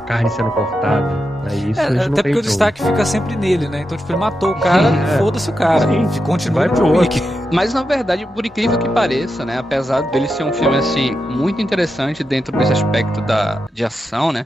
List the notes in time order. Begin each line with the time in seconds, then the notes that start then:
Already playing: B1 B2 B3 F#4 A#4 D#5
0.24 C#5 A#5
0.40 D#5 B5
0.56 C#5 A#5
0.73 A#4 F#5
0.85 C#2 C#3 C#4 G#4
0.89 A#4 F5
2.79 F#1 F#2 C#4 F#4
2.84 A#4 F5
4.12 C#5 A#5
4.44 F5 C#6
4.61 C#5 A#5
4.75 G#1 G#2 C#4 F4 G#4 D#5
4.85 F5
5.73 G#1 G#2 C4 F#4 G#4 D#5
6.69 B1 B2 B3 F#4
6.73 A#4 D#5
8.63 A#1 A#2 A#3 F4
8.68 G#4 D5
9.96 D5 A#5
10.13 C5 G#5
10.30 G#4 F5
10.46 F4 D5
10.59 A#1 A#2 A#3 D#4
10.63 G4 C#5
12.53 G#1 G#2 G#3 D#4
12.58 F#4 C5